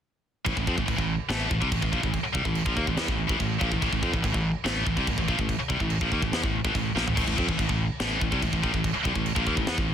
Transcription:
0.45 fretless electric bass A1, distorted electric guitar A2 E3, kick, china
0.57 fretless electric bass A1, distorted electric guitar A2 E3, kick
0.67 fretless electric bass F2, distorted electric guitar F3 C4, kick
0.76 fretless electric bass A1, distorted electric guitar A2 E3, kick
0.86 fretless electric bass A1, distorted electric guitar A2 E3, kick, china
0.97 fretless electric bass A1, distorted electric guitar A2 E3, kick
1.29 fretless electric bass A1, distorted electric guitar A2 E3 A3, snare, china
1.49 fretless electric bass A1, distorted electric guitar A2 E3, kick
1.60 fretless electric bass C2, distorted electric guitar C3 G3, kick
1.71 fretless electric bass A1, distorted electric guitar A2 E3, kick, china
1.82 fretless electric bass A1, distorted electric guitar A2 E3, kick
1.92 fretless electric bass A#1, distorted electric guitar A#2 F3, kick
2.02 fretless electric bass A1, distorted electric guitar A2 E3, kick
2.14 kick, china
2.23 muted fretless electric bass stroke, muted distorted electric guitar stroke
2.33 fretless electric bass C2, distorted electric guitar C3 G3, kick
2.45 fretless electric bass A1, distorted electric guitar A2 E3, kick
2.55 china
2.66 fretless electric bass A#1, distorted electric guitar A#2 F3, kick
2.76 fretless electric bass D#2, distorted electric guitar D#3 A#3, kick
2.87 fretless electric bass A1, distorted electric guitar A2 E3, kick
2.97 fretless electric bass E2, distorted electric guitar E3 B3, snare, china
3.08 fretless electric bass A1, distorted electric guitar A2 E3, kick
3.27 fretless electric bass A1, distorted electric guitar A2 E3, kick
3.38 fretless electric bass A1, distorted electric guitar A2 E3, kick, china
3.59 fretless electric bass A#1, distorted electric guitar A#2 F3, kick
3.71 fretless electric bass A1, distorted electric guitar A2 E3, kick
3.81 fretless electric bass A1, distorted electric guitar A2 E3, kick, china
3.92 fretless electric bass A1, distorted electric guitar A2 E3, kick
4.03 fretless electric bass F2, distorted electric guitar F3 C4, kick
4.13 fretless electric bass A1, distorted electric guitar A2 E3, kick
4.22 fretless electric bass A1, distorted electric guitar A2 E3, kick, china
4.33 fretless electric bass A1, distorted electric guitar A2 E3, kick
4.64 fretless electric bass A1, distorted electric guitar A2 E3 A3, snare, china
4.87 fretless electric bass A1, distorted electric guitar A2 E3, kick
4.96 fretless electric bass C2, distorted electric guitar C3 G3, kick
5.07 fretless electric bass A1, distorted electric guitar A2 E3, kick, china
5.18 fretless electric bass A1, distorted electric guitar A2 E3, kick
5.28 fretless electric bass A#1, distorted electric guitar A#2 F3, kick
5.38 fretless electric bass A1, distorted electric guitar A2 E3, kick
5.49 kick, china
5.59 muted distorted electric guitar stroke, muted fretless electric bass stroke
5.69 fretless electric bass C2, distorted electric guitar C3 G3, kick
5.80 fretless electric bass A1, distorted electric guitar A2 E3, kick
5.90 china
6.01 fretless electric bass A#1, distorted electric guitar A#2 F3, kick
6.12 fretless electric bass D#2, distorted electric guitar D#3 A#3, kick
6.22 fretless electric bass A1, distorted electric guitar A2 E3, kick
6.32 fretless electric bass E2, distorted electric guitar E3 B3, snare, china
6.44 fretless electric bass A1, distorted electric guitar A2 E3, kick
6.65 fretless electric bass A1, distorted electric guitar A2 E3, kick
6.75 fretless electric bass A1, distorted electric guitar A2 E3, kick, china
6.95 fretless electric bass A#1, distorted electric guitar A#2 F3, snare
7.06 fretless electric bass A1, distorted electric guitar A2 E3, floor tom
7.15 fretless electric bass A1, distorted electric guitar A2 E3, kick, crash, china
7.26 fretless electric bass A1, distorted electric guitar A2 E3, kick
7.36 fretless electric bass F2, distorted electric guitar F3 C4, kick
7.48 fretless electric bass A1, distorted electric guitar A2 E3, kick
7.58 fretless electric bass A1, distorted electric guitar A2 E3, kick, china
7.69 fretless electric bass A1, distorted electric guitar A2 E3, kick
8.00 fretless electric bass A1, distorted electric guitar A2 E3 A3, snare, china
8.20 fretless electric bass A1, distorted electric guitar A2 E3, kick
8.31 fretless electric bass C2, distorted electric guitar C3 G3, kick
8.42 fretless electric bass A1, distorted electric guitar A2 E3, kick, china
8.53 fretless electric bass A1, distorted electric guitar A2 E3, kick
8.63 fretless electric bass A#1, distorted electric guitar A#2 F3, kick
8.74 fretless electric bass A1, distorted electric guitar A2 E3, kick
8.84 kick, china
8.95 muted distorted electric guitar stroke, muted fretless electric bass stroke
9.04 fretless electric bass C2, distorted electric guitar C3 G3, kick
9.15 fretless electric bass A1, distorted electric guitar A2 E3, kick
9.26 china
9.35 fretless electric bass A#1, distorted electric guitar A#2 F3, kick
9.46 fretless electric bass D#2, distorted electric guitar D#3 A#3, kick
9.56 fretless electric bass A1, distorted electric guitar A2 E3, kick
9.67 fretless electric bass E2, distorted electric guitar E3 B3, snare, china
9.78 fretless electric bass A1, distorted electric guitar A2 E3, kick

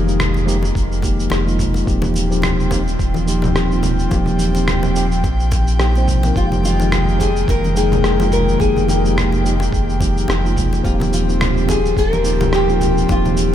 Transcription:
Already playing: analog synth bass F1, analog synth pad D#3 G#3 A#3
0.06 tine electric piano F3 G#3 A#3 D#4 G4, shaker
0.20 cross-stick, low conga, shaker
0.34 muted conga, shaker
0.45 tine electric piano F3 G#3 A#3 D#4 G4, shaker
0.63 muted conga, shaker
0.75 analog synth bass F1, kick, shaker
0.92 shaker
1.01 tine electric piano F3 G#3 A#3 D#4 G4, kick, muted conga, shaker
1.20 shaker
1.30 analog synth bass F1, cross-stick, muted conga, shaker
1.45 tine electric piano F3 G#3 A#3 D#4 F4, shaker
1.59 kick, low conga, shaker
1.74 muted conga, shaker
1.86 analog synth bass D#1, tine electric piano F3 A#3 C4 D#4 G4, analog synth pad F3 C4 G5, kick, shaker
2.02 muted conga, low conga, shaker
2.14 high conga, shaker
2.29 tine electric piano F3 A#3 C4 D#4 G4, shaker
2.42 cross-stick, muted conga, low conga, shaker
2.60 shaker
2.69 tine electric piano F3 A#3 C4 D#4 G4, kick, muted conga, shaker
2.88 shaker
2.99 analog synth bass D#1, kick, shaker
3.14 muted conga, high conga, shaker
3.26 tine electric piano F3 A#3 C4 D#4 G4, shaker
3.42 muted conga, low conga, shaker
3.56 cross-stick, shaker
3.71 tine electric piano F3 A#3 C4 D#4 F4, shaker
3.83 muted conga, low conga, shaker
3.99 shaker
4.10 analog synth bass D#1, tine electric piano F3 A#3 C4 D#4 G4, kick, muted conga, shaker
4.26 low conga, shaker
4.39 high conga, shaker
4.55 tine electric piano F3 A#3 C4 D#4 G4, muted conga, shaker
4.68 cross-stick, low conga, shaker
4.83 muted conga, shaker
4.95 tine electric piano F3 A#3 C4 D#4 G4, shaker
5.12 shaker
5.23 analog synth bass A#1, kick, muted conga, shaker
5.40 shaker
5.52 kick, muted conga, shaker
5.68 shaker
5.79 tine electric piano F3 A#3 C4 D#4 G4, cross-stick, shaker
5.95 tine electric piano F3 A#3 C4 D#4 C5, muted conga, shaker
6.08 kick, low conga, shaker
6.23 tine electric piano F3 A#3 C4 D#4 A#4, muted conga, shaker
6.35 analog synth bass F1, analog synth pad D#3 G#3 A#3, tine electric piano F3 G#3 A#3 D#4 G4, nylon-string guitar F4, kick, shaker
6.52 muted conga, low conga, shaker
6.64 nylon-string guitar F4, high conga, shaker
6.79 tine electric piano F3 G#3 A#3 D#4 G4, muted conga, shaker
6.92 cross-stick, low conga, shaker
7.08 shaker
7.18 tine electric piano F3 G#3 A#3 D#4 G4, nylon-string guitar G#4, kick, muted conga, shaker
7.36 shaker
7.48 analog synth bass F1, nylon-string guitar A#4, kick, muted conga, shaker
7.64 high conga, shaker
7.75 tine electric piano F3 G#3 A#3 D#4 G5, nylon-string guitar G#4, shaker
7.92 muted conga, low conga, shaker
8.04 cross-stick, shaker
8.18 tine electric piano F3 G#3 A#3 D#4 F4, muted conga, shaker
8.32 nylon-string guitar A#4, low conga, shaker
8.49 shaker
8.59 analog synth bass F1, tine electric piano F3 G#3 A#3 D#4 G4, nylon-string guitar G#4, kick, muted conga, shaker
8.76 low conga, shaker
8.88 nylon-string guitar G4, muted conga, high conga, shaker
9.04 tine electric piano F3 G#3 A#3 D#4 G4, shaker
9.18 cross-stick, low conga, shaker
9.32 muted conga, shaker
9.44 tine electric piano F3 G#3 A#3 D#4 G4, shaker
9.60 muted conga, shaker
9.72 analog synth bass F1, kick, shaker
9.89 shaker
9.99 tine electric piano F3 G#3 A#3 D#4 G4, kick, muted conga, shaker
10.18 shaker
10.28 analog synth bass F1, cross-stick, muted conga, shaker
10.43 tine electric piano F3 G#3 A#3 D#4 F4, shaker
10.57 kick, low conga, shaker
10.73 muted conga, shaker
10.83 analog synth bass D#1, tine electric piano F3 A#3 C4 D#4 G4, analog synth pad F3 C4 G4, nylon-string guitar F4, kick, shaker
11.00 muted conga, low conga, shaker
11.13 nylon-string guitar F4, high conga, shaker
11.27 tine electric piano F3 A#3 C4 D#4 G4, shaker
11.41 cross-stick, muted conga, low conga, shaker
11.57 shaker
11.67 tine electric piano F3 A#3 C4 D#4 G4, nylon-string guitar G#4, kick, muted conga, shaker
11.86 shaker
11.97 analog synth bass D#1, nylon-string guitar A#4, kick, shaker
12.13 muted conga, high conga, shaker
12.23 tine electric piano F3 A#3 C4 D#4 G4, shaker
12.41 muted conga, low conga, shaker
12.53 nylon-string guitar G4, cross-stick, shaker
12.68 tine electric piano F3 A#3 C4 D#4 F4, shaker
12.81 muted conga, low conga, shaker
12.98 shaker
13.08 analog synth bass D#1, tine electric piano F3 A#3 C4 D#4 G4, nylon-string guitar F4, kick, muted conga, shaker
13.25 high conga, low conga, shaker
13.37 high conga, shaker

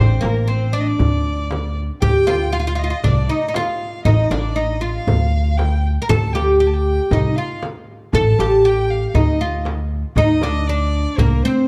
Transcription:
Already playing: oud C4, violin C5
0.00 upright bass A1
0.10 darbuka ka
0.21 upright bass A1, oud A#3, violin A#4, darbuka tek
0.25 frame drum
0.48 oud C4, violin C5
0.73 oud D4, violin D5
0.80 violin D#5
0.87 violin D5
0.99 upright bass D2, darbuka dum, frame drum
1.12 darbuka ka
1.51 darbuka tek, frame drum
1.63 darbuka ka
2.02 upright bass D2, oud G4, violin G5, darbuka dum, frame drum
2.15 darbuka ka
2.27 oud F4, darbuka tek, frame drum
2.52 oud F4, violin F5
2.60 oud F4
2.67 oud F4
2.75 oud F4, violin D#5
2.84 oud F4
2.90 oud F4
3.04 upright bass C2, oud D4, violin D5, darbuka dum, frame drum
3.17 darbuka ka
3.29 oud D#4, violin D#5
3.48 oud D#4
3.54 oud F4, violin F5, darbuka tek, frame drum
3.67 darbuka ka
4.05 upright bass A1, oud D#4, violin D#5, darbuka dum, frame drum
4.19 darbuka ka
4.30 upright bass A1, oud D4, violin D5, darbuka tek, frame drum
4.56 oud D#4, violin D#5
4.81 oud F4, violin F5
4.95 darbuka ka
5.07 upright bass D2, darbuka dum, frame drum
5.20 darbuka ka
5.58 violin G5, darbuka tek, frame drum
5.72 darbuka ka
6.02 oud A#4
6.09 upright bass D2, oud A4, violin A5, darbuka dum, frame drum
6.23 darbuka ka
6.33 oud G4, violin G5, darbuka tek, frame drum
6.59 oud G4, violin G5
6.67 violin A5
6.74 violin G5
7.11 upright bass C2, oud D#4, violin D#5, darbuka dum, frame drum
7.24 darbuka ka
7.36 oud F4, violin F5
7.63 darbuka tek, frame drum
7.75 darbuka ka
8.13 upright bass A1, oud A4, violin A5, frame drum, darbuka dum
8.27 darbuka ka
8.39 upright bass A1, oud G4, darbuka tek, frame drum
8.65 oud G4, violin G5
8.90 violin F5
9.09 violin F5
9.14 upright bass D2, oud D#4, violin D#5, frame drum, darbuka dum
9.28 darbuka ka
9.41 oud F4
9.65 darbuka tek, frame drum
9.79 darbuka ka
10.16 upright bass D2, oud D#4, violin D#5, frame drum, darbuka dum
10.30 darbuka ka
10.41 oud D4, darbuka tek, frame drum
10.67 oud D4, violin D5
11.18 upright bass C2, oud A#3, violin A#4, frame drum, darbuka dum
11.31 darbuka ka
11.43 oud C4, violin C5

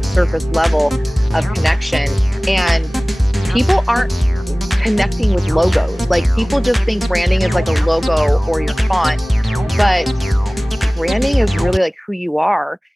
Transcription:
Already playing: analog synth pad C3 A3 G4
0.03 acid bass G2, closed hi-hat, tambourine
0.15 kick, closed hi-hat, tambourine
0.28 acid bass A2, tambourine
0.40 sub bass A1, open hi-hat
0.54 acid bass A3, closed hi-hat, tambourine
0.65 acid bass A3, kick, clap, closed hi-hat, tambourine
0.79 snare, tambourine
0.91 sub bass A1, acid bass C4, mid tom, open hi-hat
1.05 closed hi-hat, tambourine
1.16 acid bass A2, kick, closed hi-hat, tambourine
1.30 acid bass A2, tambourine
1.42 sub bass A1, acid bass A3, mid tom, open hi-hat
1.55 sub bass E2, acid bass A2, closed hi-hat, tambourine
1.67 acid bass A3, kick, clap, closed hi-hat, tambourine
1.81 tambourine
1.92 sub bass A1, acid bass C4, mid tom, open hi-hat
2.06 acid bass G2, closed hi-hat, tambourine
2.18 kick, closed hi-hat, tambourine
2.32 acid bass A2, snare, tambourine
2.43 sub bass A1, snare, open hi-hat
2.58 acid bass A3, closed hi-hat, tambourine
2.68 acid bass A3, kick, clap, closed hi-hat, tambourine
2.84 tambourine
2.94 sub bass A1, acid bass C4, snare, open hi-hat
3.08 snare, closed hi-hat, tambourine
3.20 acid bass G2, analog synth pad F3 A#3, kick, closed hi-hat, tambourine
3.34 acid bass G2, snare, tambourine
3.45 sub bass G1, acid bass G3, snare, mid tom, open hi-hat
3.59 sub bass D2, acid bass G2, closed hi-hat, tambourine
3.70 acid bass G3, kick, clap, closed hi-hat, tambourine
3.85 tambourine
3.96 sub bass G1, acid bass A#3, open hi-hat
4.10 acid bass F2, closed hi-hat, tambourine
4.21 kick, closed hi-hat, tambourine
4.36 acid bass G2, tambourine
4.47 sub bass G1, open hi-hat
4.61 acid bass G3, closed hi-hat, tambourine
4.72 acid bass G3, kick, clap, closed hi-hat
4.86 snare, tambourine
4.98 sub bass G1, acid bass A#3, mid tom, open hi-hat
5.12 closed hi-hat, tambourine
5.23 acid bass G2, kick, closed hi-hat, tambourine
5.37 acid bass G2, tambourine
5.48 sub bass G1, acid bass G3, mid tom, open hi-hat
5.62 sub bass D2, acid bass G2, closed hi-hat, tambourine
5.73 acid bass G3, kick, clap, closed hi-hat, tambourine
5.88 tambourine
5.99 sub bass G1, acid bass A#3, mid tom, open hi-hat
6.13 acid bass F2, closed hi-hat, tambourine
6.25 kick, closed hi-hat, tambourine
6.39 acid bass G2, snare, tambourine
6.50 sub bass G1, snare, open hi-hat
6.64 acid bass G3, closed hi-hat, tambourine
6.75 acid bass G3, kick, clap, closed hi-hat, tambourine
6.90 tambourine
7.01 sub bass G1, acid bass A#3, snare, open hi-hat
7.15 snare, closed hi-hat, tambourine
7.26 acid bass A2, analog synth pad C3 A3 G4, kick, closed hi-hat, tambourine
7.40 acid bass A2, snare, tambourine
7.52 sub bass A1, acid bass A3, snare, mid tom, open hi-hat
7.66 sub bass E2, acid bass A2, closed hi-hat, tambourine
7.77 acid bass A3, kick, clap, closed hi-hat, tambourine
7.92 tambourine
8.03 sub bass A1, acid bass C4, open hi-hat
8.17 acid bass G2, closed hi-hat, tambourine
8.28 kick, closed hi-hat, tambourine
8.42 acid bass A2, tambourine
8.53 sub bass A1, open hi-hat
8.68 acid bass A3, closed hi-hat, tambourine
8.79 acid bass A3, kick, clap, closed hi-hat, tambourine
8.93 snare, tambourine
9.04 sub bass A1, acid bass C4, mid tom, open hi-hat
9.19 closed hi-hat, tambourine
9.29 acid bass A2, kick, closed hi-hat, tambourine
9.44 acid bass A2, tambourine
9.55 sub bass A1, acid bass A3, mid tom, open hi-hat
9.69 sub bass E2, acid bass A2, closed hi-hat, tambourine
9.80 acid bass A3, kick, clap, closed hi-hat, tambourine
9.94 tambourine
10.06 sub bass A1, acid bass C4, mid tom, open hi-hat
10.20 acid bass G2, closed hi-hat, tambourine
10.30 kick, closed hi-hat, tambourine
10.46 acid bass A2, snare, tambourine
10.57 sub bass A1, snare, open hi-hat
10.70 acid bass A3, closed hi-hat, tambourine
10.82 acid bass A3, kick, clap, closed hi-hat, tambourine
10.97 tambourine
11.08 sub bass A1, acid bass C4, snare, open hi-hat
11.22 snare, closed hi-hat, tambourine
11.33 acid bass G2, analog synth pad F3 A#3, kick, closed hi-hat, tambourine
11.47 acid bass G2, snare, tambourine
11.59 sub bass G1, acid bass G3, snare, mid tom, open hi-hat
11.73 sub bass D2, acid bass G2, closed hi-hat, tambourine

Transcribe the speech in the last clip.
surface level of connection. And people aren't connecting with logos. Like people just think branding is like a logo or your font, but branding is really like who you are.